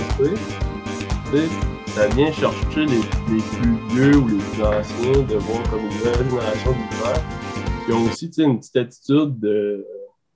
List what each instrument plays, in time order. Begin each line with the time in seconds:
Already playing: string section A#3 G5 C6 D#6
0.11 slap bass G1, kick, clap, closed hi-hat
0.24 closed hi-hat, low conga
0.35 slap bass G2, electric grand piano A#3 D4 D#4 G4, open hi-hat, high conga
0.49 slap bass G2, closed hi-hat
0.61 slap bass G1, electric grand piano A#3 D4 D#4 G4, kick, closed hi-hat
0.75 high conga
0.85 slap bass G2, electric grand piano A#3 D4 D#4 G4, open hi-hat
1.00 slap bass G2, finger snap, closed hi-hat
1.11 slap bass G1, kick, clap, closed hi-hat, high conga
1.25 electric grand piano A#3 D4 D#4 A4, closed hi-hat, low conga
1.36 slap bass G2, open hi-hat
1.50 slap bass G2, closed hi-hat, high conga
1.61 slap bass G1, electric grand piano A3 C4 D#4 G4, string section A4, kick, closed hi-hat
1.87 slap bass G2, open hi-hat, high conga
2.00 slap bass G2, electric grand piano A3 C4 D#4 G4, closed hi-hat, low conga
2.12 slap bass G1, kick, clap, closed hi-hat
2.26 closed hi-hat, low conga
2.37 slap bass G2, electric grand piano A3 C4 D#4 G4, open hi-hat, high conga
2.51 slap bass G2, closed hi-hat
2.62 slap bass G1, electric grand piano A3 C4 D#4 G4, kick, closed hi-hat
2.76 high conga
2.87 slap bass G2, electric grand piano A3 C4 D#4 G4, open hi-hat
3.02 slap bass G2, finger snap, closed hi-hat
3.13 slap bass G1, kick, clap, closed hi-hat, high conga
3.26 electric grand piano A3 C4 D#4 A4, closed hi-hat, low conga
3.38 slap bass G2, open hi-hat
3.52 slap bass G2, closed hi-hat, high conga
3.62 slap bass G1, electric grand piano A3 C4 D#4 G4, string section F5, kick, closed hi-hat
3.89 slap bass G2, open hi-hat, high conga
4.02 slap bass G2, electric grand piano A3 C4 D#4 G4, closed hi-hat, low conga
4.14 slap bass G1, kick, clap, closed hi-hat
4.28 closed hi-hat, low conga
4.38 slap bass G2, electric grand piano A3 C4 D#4 G4, open hi-hat, high conga
4.53 slap bass G2, closed hi-hat
4.63 slap bass G1, electric grand piano A3 C4 D#4 G4, kick, closed hi-hat
4.79 high conga
4.89 slap bass G2, electric grand piano A3 C4 D#4 G4, open hi-hat
5.03 slap bass G2, finger snap, closed hi-hat
5.15 slap bass G1, kick, clap, closed hi-hat, high conga
5.28 electric grand piano A#3 C4 F4 A#4, closed hi-hat, low conga
5.40 slap bass G2, string section A#3 A5 C6, open hi-hat
5.53 slap bass G2, closed hi-hat, high conga
5.59 trumpet section C5
5.64 slap bass G1, electric grand piano A#3 C4 F4 A4, trumpet section A#4, kick, closed hi-hat, tambourine
5.80 tambourine
5.90 slap bass G2, open hi-hat, high conga
6.04 slap bass G2, electric grand piano A#3 C4 F4 A4, closed hi-hat, tambourine, low conga
6.14 slap bass G1, trumpet section G4, kick, clap, closed hi-hat, tambourine
6.29 closed hi-hat, tambourine, low conga
6.40 slap bass G2, electric grand piano A#3 C4 F4 A4, trumpet section G4, open hi-hat, high conga
6.55 slap bass G2, closed hi-hat, tambourine
6.65 slap bass G1, electric grand piano A#3 C4 F4 A4, kick, closed hi-hat, tambourine
6.79 tambourine, high conga
6.91 slap bass G2, electric grand piano A#3 C4 F4 A4, open hi-hat
7.05 slap bass G2, finger snap, closed hi-hat, tambourine
7.16 slap bass G1, kick, clap, closed hi-hat, tambourine, high conga
7.30 electric grand piano A#3 C4 F4 A#4, closed hi-hat, tambourine, low conga
7.42 slap bass G2, trumpet section G4, open hi-hat
7.54 slap bass G2, closed hi-hat, tambourine, high conga
7.66 slap bass G1, electric grand piano A#3 C4 F4 A4, trumpet section A#4, kick, closed hi-hat, tambourine
7.80 tambourine
7.91 slap bass G2, open hi-hat, high conga
8.05 slap bass G2, electric grand piano A#3 C4 F4 A4, closed hi-hat, tambourine, low conga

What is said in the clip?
tu sais, ça vient chercher les, les plus vieux ou les plus anciens de voir comme une nouvelle génération de lutteurs qui ont aussi une petite attitude de,